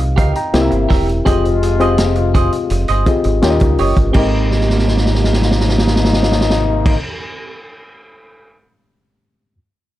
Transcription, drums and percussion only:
0.00 closed hi-hat medium
0.18 kick medium
0.18 closed hi-hat medium
0.35 closed hi-hat medium
0.54 snare loud
0.54 closed hi-hat medium
0.72 closed hi-hat soft
0.90 kick medium
0.90 snare soft
0.90 open hi-hat medium
1.09 closed hi-hat medium
1.26 kick loud
1.26 closed hi-hat medium
1.45 closed hi-hat soft
1.63 closed hi-hat medium
1.80 closed hi-hat soft
1.98 snare loud
1.98 closed hi-hat loud
2.15 closed hi-hat soft
2.35 kick loud
2.35 closed hi-hat medium
2.52 closed hi-hat medium
2.70 closed hi-hat medium
2.88 closed hi-hat medium
3.06 kick medium
3.06 closed hi-hat medium
3.24 closed hi-hat medium
3.42 snare loud
3.42 closed hi-hat medium
3.60 kick medium
3.60 closed hi-hat soft
3.78 open hi-hat medium
3.97 kick medium
3.97 closed hi-hat medium
4.14 kick loud
4.14 crash medium
4.51 snare soft
4.61 snare soft
4.70 snare medium
4.78 snare soft
4.88 snare medium
4.97 snare medium
5.06 snare medium
5.14 snare medium
5.24 snare medium
5.33 snare medium
5.42 snare medium
5.51 snare medium
5.60 snare medium
5.69 snare medium
5.78 snare medium
5.87 snare medium
5.96 snare medium
6.04 snare medium
6.13 snare medium
6.23 snare medium
6.32 snare medium
6.41 snare medium
6.50 snare medium
6.86 kick loud
6.86 crash loud

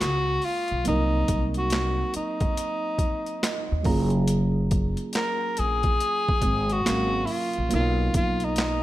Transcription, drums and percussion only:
0.01 snare loud
0.01 clap medium
0.01 closed hi-hat medium
0.42 open hi-hat soft
0.68 closed hi-hat soft
0.85 closed hi-hat medium
1.28 kick medium
1.28 closed hi-hat medium
1.54 closed hi-hat soft
1.70 snare loud
1.70 clap medium
1.70 closed hi-hat medium
2.14 closed hi-hat medium
2.40 kick medium
2.40 closed hi-hat soft
2.57 closed hi-hat medium
2.99 kick medium
2.99 closed hi-hat medium
3.26 closed hi-hat soft
3.43 snare loud
3.43 clap medium
3.43 closed hi-hat medium
3.84 kick loud
3.84 open hi-hat soft
4.10 closed hi-hat soft
4.28 closed hi-hat medium
4.71 kick medium
4.71 closed hi-hat medium
4.97 closed hi-hat soft
5.13 snare loud
5.13 clap medium
5.13 closed hi-hat medium
5.57 closed hi-hat medium
5.83 kick medium
5.83 closed hi-hat soft
6.00 closed hi-hat medium
6.29 kick loud
6.42 kick medium
6.42 closed hi-hat medium
6.70 closed hi-hat soft
6.86 snare medium
6.86 clap medium
6.86 closed hi-hat medium
7.27 open hi-hat soft
7.53 closed hi-hat soft
7.71 closed hi-hat medium
8.14 kick medium
8.14 closed hi-hat medium
8.40 closed hi-hat soft
8.56 snare loud
8.56 clap medium
8.56 closed hi-hat medium

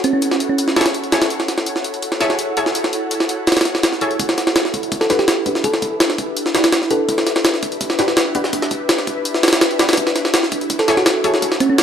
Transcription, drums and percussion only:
0.04 closed hi-hat medium
0.22 closed hi-hat medium
0.31 snare soft
0.40 closed hi-hat medium
0.58 closed hi-hat medium
0.68 snare soft
0.76 snare medium
0.76 closed hi-hat medium
0.81 snare medium
0.81 closed hi-hat medium
0.86 snare loud
0.86 closed hi-hat medium
0.94 closed hi-hat medium
1.04 closed hi-hat soft
1.12 snare loud
1.12 closed hi-hat medium
1.22 snare loud
1.22 closed hi-hat medium
1.30 closed hi-hat medium
1.40 snare medium
1.48 snare soft
1.48 closed hi-hat medium
1.58 snare medium
1.66 closed hi-hat medium
1.76 snare soft
1.84 closed hi-hat medium
1.94 closed hi-hat soft
2.02 closed hi-hat medium
2.12 snare soft
2.21 snare medium
2.21 closed hi-hat medium
2.30 snare soft
2.39 closed hi-hat medium
2.57 closed hi-hat medium
2.66 snare soft
2.75 closed hi-hat medium
2.84 snare soft
2.93 closed hi-hat medium
3.11 closed hi-hat medium
3.20 snare soft
3.29 closed hi-hat medium
3.47 snare medium
3.47 closed hi-hat medium
3.52 snare medium
3.52 closed hi-hat medium
3.57 snare medium
3.57 closed hi-hat medium
3.61 snare medium
3.61 closed hi-hat medium
3.65 snare soft
3.65 closed hi-hat medium
3.75 snare medium
3.83 snare loud
3.83 closed hi-hat medium
3.93 snare soft
4.01 closed hi-hat medium
4.11 closed hi-hat soft
4.20 kick loud
4.20 closed hi-hat medium
4.29 snare medium
4.38 snare soft
4.38 closed hi-hat medium
4.47 snare medium
4.56 snare loud
4.56 closed hi-hat medium
4.65 snare soft
4.74 kick medium
4.74 closed hi-hat medium
4.83 closed hi-hat soft
4.92 kick loud
4.92 closed hi-hat medium
5.01 snare soft
5.10 snare medium
5.10 closed hi-hat medium
5.19 snare soft
5.28 snare loud
5.28 closed hi-hat medium
5.46 kick medium
5.46 closed hi-hat medium
5.55 snare soft
5.64 kick loud
5.64 closed hi-hat medium
5.74 snare soft
5.82 kick loud
5.82 closed hi-hat medium
6.00 snare loud
6.00 closed hi-hat medium
6.10 snare medium
6.18 kick medium
6.18 closed hi-hat medium
6.37 closed hi-hat medium
6.46 snare soft
6.55 snare loud
6.55 closed hi-hat medium
6.64 snare loud
6.64 closed hi-hat medium
6.72 snare loud
6.72 closed hi-hat medium
6.82 snare soft
6.91 closed hi-hat medium
7.09 kick loud
7.09 closed hi-hat medium
7.18 snare medium
7.27 snare soft
7.27 closed hi-hat medium
7.36 snare medium
7.45 snare loud
7.45 closed hi-hat medium
7.54 snare soft
7.63 kick medium
7.63 closed hi-hat medium
7.72 closed hi-hat soft
7.81 kick loud
7.81 closed hi-hat medium
7.90 snare soft
7.99 snare medium
7.99 closed hi-hat medium
8.08 snare soft
8.17 snare loud
8.17 closed hi-hat medium
8.35 kick medium
8.35 closed hi-hat medium
8.44 snare soft
8.53 kick loud
8.53 closed hi-hat medium
8.62 snare soft
8.71 kick medium
8.71 closed hi-hat medium
8.89 snare loud
8.89 closed hi-hat medium
8.98 snare soft
9.07 kick loud
9.07 closed hi-hat medium
9.25 closed hi-hat medium
9.34 snare soft
9.43 snare medium
9.43 closed hi-hat medium
9.48 snare medium
9.48 closed hi-hat medium
9.53 snare loud
9.53 closed hi-hat medium
9.61 snare loud
9.61 closed hi-hat medium
9.71 closed hi-hat soft
9.79 snare loud
9.79 closed hi-hat medium
9.89 snare medium
9.89 closed hi-hat medium
9.93 snare medium
9.93 closed hi-hat medium
9.97 kick loud
9.97 closed hi-hat medium
10.07 snare medium
10.16 snare soft
10.16 closed hi-hat medium
10.25 snare medium
10.34 snare loud
10.34 closed hi-hat medium
10.43 snare soft
10.52 kick loud
10.52 closed hi-hat medium
10.61 closed hi-hat soft
10.70 kick loud
10.70 closed hi-hat medium
10.79 snare medium
10.88 snare medium
10.88 closed hi-hat medium
10.97 snare soft
11.06 snare loud
11.06 closed hi-hat medium
11.24 kick loud
11.24 closed hi-hat medium
11.34 snare soft
11.42 kick loud
11.42 closed hi-hat medium
11.52 snare medium
11.60 kick loud
11.60 closed hi-hat medium
11.78 snare loud
11.78 closed hi-hat medium

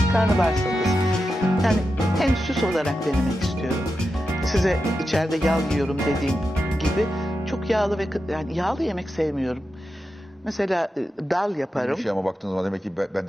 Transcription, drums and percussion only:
0.00 kick loud
0.00 ride bell medium
0.00 claves medium
0.28 kick medium
0.28 snare medium
0.28 ride bell medium
0.28 high conga medium
0.28 shekere soft
0.42 snare soft
0.42 ride bell medium
0.42 claves medium
0.56 ride bell medium
0.56 low conga medium
0.56 shekere medium
0.71 high conga medium
0.84 open hi-hat medium
0.84 high conga medium
0.84 low conga medium
0.84 claves medium
0.84 shekere soft
1.00 ride bell medium
1.13 snare medium
1.13 shekere loud
1.28 snare medium
1.28 claves medium
1.42 low conga medium
1.42 shekere soft
1.57 snare medium
1.57 high conga medium
1.70 snare medium
1.70 high conga loud
1.70 claves medium
1.70 shekere medium
1.85 low conga medium
1.99 snare medium
1.99 low conga medium
1.99 shekere soft
2.14 snare medium
2.14 low conga loud
2.27 kick medium
2.27 crash medium
2.27 high conga soft
2.27 low conga medium
2.27 claves medium
2.27 shekere medium
2.57 snare medium
2.57 closed hi-hat medium
2.57 high conga medium
2.57 shekere soft
2.71 snare soft
2.71 closed hi-hat medium
2.71 claves medium
2.85 closed hi-hat medium
2.85 high conga soft
2.85 shekere medium
3.00 snare medium
3.13 kick medium
3.13 snare soft
3.13 open hi-hat medium
3.13 claves medium
3.13 shekere soft
3.28 snare medium
3.28 high conga medium
3.28 low conga medium
3.42 snare soft
3.42 closed hi-hat medium
3.42 high conga soft
3.42 shekere medium
3.57 low conga medium
3.57 claves medium
3.71 snare medium
3.71 closed hi-hat medium
3.71 high conga medium
3.71 shekere soft
3.86 snare medium
3.86 closed hi-hat medium
3.99 snare soft
3.99 closed hi-hat medium
3.99 high conga medium
3.99 claves medium
3.99 shekere medium
4.14 kick medium
4.14 snare soft
4.28 closed hi-hat soft
4.28 shekere soft
4.43 kick medium
4.43 closed hi-hat medium
4.56 kick medium
4.56 closed hi-hat medium
4.56 high conga soft
4.56 low conga medium
4.56 claves medium
4.56 shekere medium
4.71 kick medium
4.71 snare soft
4.84 snare medium
4.84 closed hi-hat medium
4.84 high conga medium
4.84 shekere soft
4.99 claves medium
5.13 closed hi-hat medium
5.13 high conga soft
5.13 shekere medium
5.29 snare medium
5.42 kick medium
5.42 open hi-hat medium
5.42 claves medium
5.42 shekere soft
5.57 snare medium
5.57 closed hi-hat medium
5.57 high conga medium
5.57 low conga medium
5.70 snare soft
5.70 closed hi-hat medium
5.70 high conga soft
5.70 shekere medium
5.85 low conga medium
5.85 claves medium
5.99 snare medium
5.99 closed hi-hat soft
5.99 high conga medium
5.99 shekere soft
6.14 snare medium
6.27 closed hi-hat medium
6.27 high conga medium
6.27 claves medium
6.27 shekere medium
6.43 kick medium
6.43 snare soft
6.56 kick medium
6.56 closed hi-hat soft
6.56 shekere soft
6.71 kick medium
6.71 closed hi-hat medium
6.85 kick medium
6.85 snare medium
6.85 crash medium
6.85 low conga loud
6.85 claves medium
6.85 shekere medium

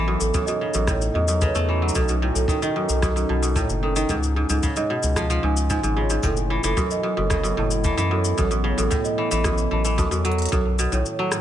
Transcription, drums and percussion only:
0.21 cabasa medium
0.34 kick loud
0.34 cabasa medium
0.47 cabasa soft
0.74 cabasa medium
0.87 kick loud
0.87 cross-stick medium
0.87 cabasa medium
1.01 cabasa soft
1.28 cabasa medium
1.41 kick loud
1.41 cabasa medium
1.55 cabasa soft
1.89 cabasa medium
1.95 kick loud
1.95 cabasa medium
2.08 cabasa soft
2.36 cabasa medium
2.48 kick loud
2.48 cabasa medium
2.62 cabasa soft
2.89 cabasa medium
3.02 kick loud
3.02 cross-stick medium
3.02 cabasa medium
3.17 cabasa soft
3.43 cabasa medium
3.56 kick loud
3.56 cabasa medium
3.70 cabasa soft
3.96 cabasa medium
4.09 kick medium
4.09 cabasa medium
4.23 cabasa soft
4.50 cabasa medium
4.63 kick loud
4.63 cabasa medium
4.76 cabasa soft
5.03 cabasa medium
5.16 kick loud
5.16 cross-stick medium
5.16 cabasa medium
5.30 cabasa soft
5.57 cabasa medium
5.70 kick loud
5.70 cabasa medium
5.84 cabasa soft
6.10 cabasa medium
6.23 kick medium
6.23 cabasa soft
6.37 cabasa soft
6.64 cabasa medium
6.77 kick loud
6.77 cabasa medium
6.91 cabasa soft
7.30 kick loud
7.30 cross-stick medium
7.30 cabasa medium
7.45 cabasa soft
7.71 cabasa medium
7.84 kick loud
7.84 cabasa medium
7.98 cabasa soft
8.25 cabasa medium
8.38 kick loud
8.38 cabasa medium
8.51 cabasa soft
8.78 cabasa medium
8.91 kick loud
8.91 cabasa medium
9.05 cabasa soft
9.32 cabasa medium
9.44 kick loud
9.44 cross-stick medium
9.44 cabasa medium
9.58 cabasa soft
9.85 cabasa medium
9.98 kick loud
9.98 cabasa medium
10.12 cabasa soft
10.25 closed hi-hat medium
10.32 closed hi-hat medium
10.38 closed hi-hat soft
10.42 closed hi-hat soft
10.45 closed hi-hat medium
10.49 kick loud
10.49 closed hi-hat medium
10.49 cabasa soft
10.79 cabasa medium
10.92 cabasa soft
11.06 cabasa soft
11.32 cross-stick medium
11.32 cabasa medium

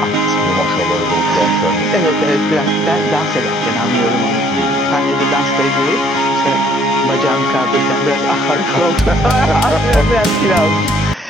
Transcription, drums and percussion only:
8.99 kick loud
8.99 ride medium
9.30 ride medium
9.62 ride medium
9.93 kick medium
9.93 ride medium
10.24 snare loud
10.24 ride medium
10.57 ride medium
10.88 ride medium

